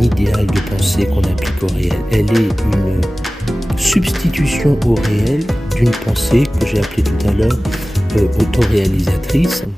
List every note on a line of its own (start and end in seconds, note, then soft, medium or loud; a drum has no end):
0.00 0.31 C#2 medium
0.04 closed hi-hat medium
0.12 0.26 E3 medium
0.12 0.26 G#3 medium
0.12 0.26 B3 medium
0.12 0.26 D#4 medium
0.12 0.26 F#4 medium
0.12 kick loud
0.26 0.42 A#4 medium
0.34 0.45 C#2 loud
0.34 cross-stick medium
0.34 open hi-hat loud
0.34 high woodblock medium
0.49 0.54 E3 loud
0.49 0.54 G#3 medium
0.49 0.54 B3 medium
0.49 0.54 D#4 medium
0.49 0.54 F#4 loud
0.49 kick loud
0.49 closed hi-hat medium
0.56 clap loud
0.71 closed hi-hat soft
0.79 0.90 F#2 medium
0.79 0.90 E3 medium
0.79 0.90 G#3 medium
0.79 0.90 B3 medium
0.79 0.90 D#4 medium
0.79 0.90 F#4 medium
0.79 open hi-hat loud
0.93 0.99 C#2 medium
0.93 1.01 E3 medium
0.93 1.01 G#3 medium
0.93 1.01 B3 medium
0.93 1.01 D#4 medium
0.93 1.01 F#4 medium
0.93 closed hi-hat medium
1.01 1.55 C#2 loud
1.01 1.20 B4 medium
1.24 1.33 E3 loud
1.24 1.33 G#3 medium
1.24 1.33 B3 medium
1.24 1.33 D#4 medium
1.24 1.33 F#4 loud
1.24 kick loud
1.24 open hi-hat loud
1.38 1.54 B4 medium
1.38 closed hi-hat medium
1.46 clap loud
1.61 closed hi-hat soft
1.68 1.87 G#1 loud
1.68 open hi-hat loud
1.83 open hi-hat medium
1.91 2.02 G#1 loud
1.91 2.00 B3 medium
1.91 2.00 D#4 medium
1.91 2.00 F#4 medium
1.91 2.06 A#4 loud
1.91 2.00 A#4 medium
1.91 2.00 C#5 loud
1.91 kick loud
2.13 2.24 G#1 loud
2.13 2.28 A#4 medium
2.13 cross-stick medium
2.13 open hi-hat loud
2.28 2.33 B3 medium
2.28 2.33 D#4 medium
2.28 2.33 F#4 medium
2.28 2.33 A#4 medium
2.28 2.33 C#5 loud
2.28 closed hi-hat medium
2.35 2.54 A#4 medium
2.35 clap loud
2.50 kick loud
2.50 open hi-hat medium
2.58 2.69 C#2 medium
2.58 2.67 B3 medium
2.58 2.67 D#4 medium
2.58 2.67 F#4 medium
2.58 2.67 A#4 medium
2.58 2.67 C#5 medium
2.58 cross-stick medium
2.58 open hi-hat loud
2.72 2.78 G#1 medium
2.72 2.77 B3 loud
2.72 2.77 D#4 medium
2.72 2.77 F#4 medium
2.72 2.77 A#4 medium
2.72 2.88 B4 loud
2.72 2.77 C#5 loud
2.72 kick loud
2.72 closed hi-hat medium
2.95 3.01 D#2 loud
3.03 3.12 B3 medium
3.03 3.12 D#4 medium
3.03 3.12 F#4 medium
3.03 3.26 A#4 loud
3.03 3.12 A#4 medium
3.03 3.12 C#5 medium
3.03 kick medium
3.03 open hi-hat loud
3.18 3.23 G#1 loud
3.18 closed hi-hat medium
3.25 clap loud
3.40 3.89 D1 medium
3.40 closed hi-hat soft
3.47 3.57 F3 medium
3.47 3.57 A3 medium
3.47 3.57 C4 medium
3.47 3.57 E4 medium
3.47 3.66 F4 medium
3.47 3.57 G4 loud
3.47 open hi-hat loud
3.62 closed hi-hat medium
3.70 3.85 F3 medium
3.70 3.85 A3 medium
3.70 3.85 C4 medium
3.70 3.85 E4 medium
3.70 3.85 G4 medium
3.70 kick loud
3.85 4.00 G4 medium
3.92 4.03 D1 loud
3.92 cross-stick medium
3.92 open hi-hat loud
3.92 high woodblock medium
4.07 4.12 F3 loud
4.07 4.12 A3 medium
4.07 4.12 C4 medium
4.07 4.12 E4 medium
4.07 4.12 G4 loud
4.07 kick loud
4.07 closed hi-hat medium
4.15 clap loud
4.29 closed hi-hat soft
4.37 4.48 G1 medium
4.37 4.48 F3 medium
4.37 4.48 A3 medium
4.37 4.48 C4 medium
4.37 4.48 E4 medium
4.37 4.48 G4 medium
4.37 open hi-hat loud
4.52 4.58 D1 medium
4.52 4.60 F3 medium
4.52 4.60 A3 medium
4.52 4.60 C4 medium
4.52 4.60 E4 medium
4.52 4.60 G4 loud
4.52 closed hi-hat medium
4.59 4.96 D1 loud
4.59 4.78 A4 medium
4.82 kick loud
4.82 open hi-hat loud
4.96 5.02 G1 medium
4.96 5.47 F3 loud
4.96 5.47 A3 medium
4.96 5.47 C4 medium
4.96 5.47 E4 medium
4.96 5.47 A4 loud
4.96 5.12 B4 medium
4.96 closed hi-hat medium
5.04 clap loud
5.19 5.25 A1 loud
5.19 closed hi-hat medium
5.27 open hi-hat loud
5.41 open hi-hat medium
5.48 5.60 F#1 loud
5.48 5.58 A3 medium
5.48 5.58 C#4 medium
5.48 5.58 E4 medium
5.48 5.58 G#4 medium
5.48 5.64 B4 loud
5.48 5.58 B4 loud
5.48 kick loud
5.48 shaker soft
5.71 5.82 F#1 loud
5.71 5.86 B4 medium
5.71 cross-stick soft
5.71 open hi-hat loud
5.71 shaker loud
5.86 5.91 A3 medium
5.86 5.91 C#4 medium
5.86 5.91 E4 medium
5.86 5.91 G#4 medium
5.86 5.91 B4 loud
5.86 closed hi-hat medium
5.86 shaker soft
5.94 6.13 B4 medium
5.94 clap loud
5.94 shaker soft
6.08 kick loud
6.08 open hi-hat medium
6.08 shaker soft
6.16 6.27 B1 medium
6.16 6.25 A3 medium
6.16 6.25 C#4 medium
6.16 6.25 E4 medium
6.16 6.25 G#4 medium
6.16 6.25 B4 medium
6.16 cross-stick medium
6.16 open hi-hat loud
6.16 shaker medium
6.31 6.37 F#1 medium
6.31 6.36 A3 loud
6.31 6.36 C#4 medium
6.31 6.36 E4 medium
6.31 6.36 G#4 medium
6.31 6.36 B4 loud
6.31 6.46 C#5 loud
6.31 kick loud
6.31 closed hi-hat medium
6.31 shaker soft
6.39 shaker soft
6.53 6.59 C#2 loud
6.53 shaker soft
6.61 6.70 A3 medium
6.61 6.70 C#4 medium
6.61 6.70 E4 medium
6.61 6.70 G#4 medium
6.61 6.70 B4 loud
6.61 6.84 B4 medium
6.61 kick medium
6.61 open hi-hat loud
6.61 shaker medium
6.76 6.81 F#1 loud
6.76 closed hi-hat medium
6.76 shaker soft
6.83 clap loud
6.83 shaker medium
6.98 7.47 C#2 medium
6.98 closed hi-hat medium
6.98 shaker soft
7.06 7.15 E3 loud
7.06 7.15 G#3 medium
7.06 7.15 B3 medium
7.06 7.15 D#4 medium
7.06 7.15 F#4 loud
7.06 7.25 G#4 medium
7.06 open hi-hat loud
7.06 shaker loud
7.20 closed hi-hat medium
7.20 shaker soft
7.28 7.43 E3 medium
7.28 7.43 G#3 medium
7.28 7.43 B3 medium
7.28 7.43 D#4 medium
7.28 7.43 F#4 medium
7.28 kick loud
7.28 shaker medium
7.43 7.58 A#4 medium
7.50 7.61 C#2 loud
7.50 cross-stick soft
7.50 open hi-hat loud
7.50 high woodblock medium
7.50 shaker medium
7.65 7.70 E3 loud
7.65 7.70 G#3 medium
7.65 7.70 B3 medium
7.65 7.70 D#4 medium
7.65 7.70 F#4 loud
7.65 kick loud
7.65 closed hi-hat medium
7.65 shaker soft
7.73 clap loud
7.73 shaker soft
7.88 closed hi-hat soft
7.88 shaker soft
7.95 8.06 F#2 medium
7.95 8.06 E3 medium
7.95 8.06 G#3 medium
7.95 8.06 B3 medium
7.95 8.06 D#4 medium
7.95 8.06 F#4 medium
7.95 open hi-hat loud
7.95 shaker medium
8.10 8.16 C#2 medium
8.10 8.18 E3 medium
8.10 8.18 G#3 medium
8.10 8.18 B3 medium
8.10 8.18 D#4 medium
8.10 8.18 F#4 medium
8.10 closed hi-hat medium
8.10 shaker soft
8.18 8.71 C#2 loud
8.18 8.36 B4 medium
8.18 shaker medium
8.32 shaker soft
8.40 8.49 E3 loud
8.40 8.49 G#3 medium
8.40 8.49 B3 medium
8.40 8.49 D#4 medium
8.40 8.49 F#4 loud
8.40 kick loud
8.40 open hi-hat loud
8.40 shaker medium
8.54 8.70 B4 medium
8.54 closed hi-hat medium
8.54 shaker soft
8.62 clap loud
8.62 shaker medium
8.77 closed hi-hat medium
8.77 shaker soft
8.85 9.03 G#1 loud
8.85 open hi-hat loud
8.85 shaker medium
8.99 open hi-hat medium
8.99 shaker soft
9.07 9.18 G#1 loud
9.07 9.16 B3 medium
9.07 9.16 D#4 medium
9.07 9.16 F#4 medium
9.07 9.16 A#4 medium
9.07 9.22 B4 loud
9.07 9.16 C#5 loud
9.07 kick loud
9.07 shaker soft
9.29 9.41 G#1 loud
9.29 9.44 B4 medium
9.29 cross-stick medium
9.29 open hi-hat loud
9.29 shaker medium
9.44 9.49 B3 medium
9.44 9.49 D#4 medium
9.44 9.49 F#4 medium
9.44 9.49 A#4 medium
9.44 9.49 C#5 loud
9.44 closed hi-hat medium
9.44 shaker soft
9.52 9.65 B4 loud
9.52 clap loud
9.52 shaker soft